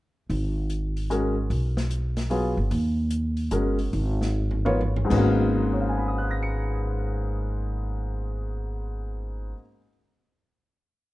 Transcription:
0.30 1.46 G#1 medium
0.30 open hi-hat soft
0.70 closed hi-hat soft
0.97 open hi-hat soft
1.10 1.34 G#3 medium
1.10 1.34 C#4 soft
1.10 1.34 F#4 soft
1.10 1.34 A#4 medium
1.10 closed hi-hat soft
1.50 2.53 B1 medium
1.50 open hi-hat soft
1.77 snare medium
1.91 closed hi-hat soft
2.17 snare soft
2.17 open hi-hat soft
2.30 2.54 F#3 medium
2.30 2.54 B3 medium
2.30 2.54 F4 soft
2.30 2.54 G#4 medium
2.30 open hi-hat soft
2.57 2.70 G1 medium
2.71 3.48 D#2 medium
2.71 open hi-hat soft
3.11 closed hi-hat medium
3.37 open hi-hat soft
3.51 3.90 G1 medium
3.51 3.76 G#3 medium
3.51 3.76 C#4 soft
3.51 3.76 F#4 soft
3.51 3.76 A#4 medium
3.51 closed hi-hat soft
3.79 open hi-hat soft
3.93 5.06 G#1 medium
3.93 open hi-hat soft
4.21 snare soft
4.51 floor tom soft
4.65 4.79 B3 medium
4.65 4.79 F4 medium
4.65 4.79 A#4 medium
4.65 4.79 C#5 medium
4.65 floor tom medium
4.81 floor tom medium
4.96 floor tom medium
5.05 9.50 G#2 medium
5.05 9.53 G#3 medium
5.10 9.52 G#1 medium
5.10 9.55 B3 medium
5.10 9.57 C#4 medium
5.10 kick soft
5.10 crash medium
5.14 9.62 A#3 medium
5.14 9.60 F#4 medium
5.73 9.55 C#5 soft
5.80 9.58 F5 soft
5.89 9.63 G#5 soft
5.98 9.67 B5 soft
6.08 9.72 D#6 soft
6.18 9.77 F#6 soft
6.31 9.84 A#6 soft
6.43 9.90 C#7 soft

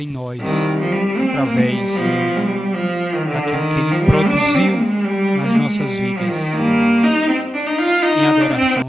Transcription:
0.40 0.77 C2 medium
0.40 0.77 D#3 medium
0.80 0.93 F3 medium
0.92 1.19 G3 medium
1.18 1.44 C4 medium
1.44 1.57 A#3 medium
1.58 1.71 G#3 medium
1.71 1.97 G3 medium
1.96 2.32 B2 medium
1.96 2.35 F3 medium
2.37 2.49 G#3 medium
2.47 2.73 G3 medium
2.74 3.13 F3 medium
3.14 3.26 D#3 medium
3.26 3.51 D3 medium
3.52 3.90 D#3 medium
3.92 4.03 F3 medium
4.02 4.27 G3 medium
4.28 4.53 D4 medium
4.55 4.67 C4 medium
4.69 4.80 A#3 medium
4.80 5.04 G#3 medium
5.04 5.42 G3 medium
5.44 5.55 A#3 medium
5.55 5.79 G#3 medium
5.79 6.16 G3 medium
6.17 6.29 F3 medium
6.29 6.53 D#3 medium
6.53 7.00 G2 medium
6.53 7.03 A#3 loud
7.04 7.28 D#4 medium
7.28 7.36 C4 medium
7.54 7.66 D4 medium
7.67 7.78 D#4 medium
7.78 8.02 F4 loud
8.03 8.39 D#4 loud
8.41 8.52 D4 medium
8.53 8.76 C4 loud
8.78 8.82 A#3 medium

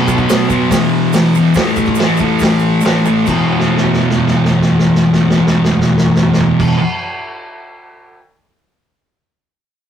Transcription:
0.00 0.28 B2 loud
0.00 0.30 F#3 medium
0.00 0.32 B3 loud
0.08 kick medium
0.08 shaker medium
0.17 kick medium
0.17 shaker soft
0.29 0.70 B2 medium
0.29 0.52 F#3 medium
0.29 0.47 B3 medium
0.29 snare loud
0.29 open hi-hat medium
0.29 shaker loud
0.49 0.70 B3 medium
0.49 kick medium
0.49 shaker medium
0.53 0.72 F#3 medium
0.70 1.11 E2 loud
0.70 1.14 B2 loud
0.70 kick loud
0.70 snare loud
0.70 open hi-hat medium
0.70 shaker loud
0.74 1.17 E3 loud
1.13 1.55 E2 medium
1.13 1.37 B2 loud
1.13 snare loud
1.13 open hi-hat medium
1.13 shaker loud
1.17 1.35 E3 loud
1.35 1.55 B2 medium
1.35 1.57 E3 medium
1.35 shaker medium
1.54 1.97 A2 medium
1.54 2.00 E3 medium
1.54 kick loud
1.54 snare loud
1.54 open hi-hat medium
1.54 shaker medium
1.58 2.01 A3 loud
1.76 kick medium
1.76 shaker medium
1.86 kick medium
1.86 shaker soft
1.95 2.41 A2 medium
1.95 shaker loud
1.99 2.23 E3 medium
1.99 2.19 A3 medium
1.99 snare loud
1.99 open hi-hat medium
2.17 2.86 A3 medium
2.17 kick medium
2.17 shaker medium
2.24 2.84 E3 medium
2.39 kick loud
2.39 snare loud
2.39 open hi-hat medium
2.39 shaker medium
2.59 shaker medium
2.81 3.25 A2 medium
2.81 shaker loud
2.85 3.08 E3 medium
2.85 3.04 A3 loud
2.85 snare loud
2.85 open hi-hat soft
3.05 3.26 A3 medium
3.05 shaker medium
3.09 3.28 E3 medium
3.26 6.76 E2 medium
3.26 6.79 B2 medium
3.26 kick loud
3.26 crash medium
3.26 shaker medium
3.30 6.80 E3 loud
3.49 floor tom soft
3.60 snare soft
3.67 floor tom soft
3.77 snare soft
3.84 floor tom medium
3.93 snare soft
4.01 floor tom soft
4.10 snare medium
4.18 floor tom medium
4.27 snare medium
4.35 floor tom medium
4.45 snare medium
4.51 floor tom medium
4.62 snare medium
4.69 floor tom medium
4.79 snare medium
4.87 floor tom medium
4.95 snare medium
5.03 floor tom medium
5.13 snare medium
5.20 floor tom medium
5.30 snare medium
5.38 floor tom medium
5.47 snare medium
5.55 floor tom medium
5.64 snare medium
5.71 floor tom medium
5.81 snare medium
5.89 floor tom medium
5.98 snare medium
6.06 floor tom medium
6.15 snare medium
6.23 floor tom medium
6.33 snare medium
6.40 floor tom medium
6.60 kick loud
6.60 crash loud

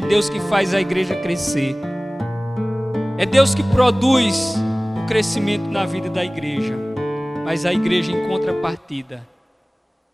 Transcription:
0.02 2.16 D3 medium
0.38 1.46 F3 medium
0.73 1.46 D4 soft
1.11 1.69 D5 medium
1.47 2.20 D4 soft
1.83 2.20 F3 soft
2.20 3.28 A#2 medium
2.56 2.93 A3 soft
2.94 3.28 A3 soft
2.94 3.28 D4 medium
3.32 4.50 G2 medium
3.71 4.12 A#3 soft
4.13 4.50 A#3 soft
4.13 4.50 E4 medium
4.54 6.93 A2 medium
4.96 6.17 E3 soft
5.35 6.14 C#4 soft
5.75 6.41 C#5 medium
6.15 6.96 C#4 soft
6.56 6.96 A3 soft
6.96 8.75 D3 medium
7.35 8.50 D4 soft
7.74 8.75 A3 soft
8.13 8.72 A4 medium
8.50 8.75 F4 soft

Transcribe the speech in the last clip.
Deus que faz a igreja crescer. É Deus que produz o crescimento na vida da igreja. Mas a igreja, em contrapartida,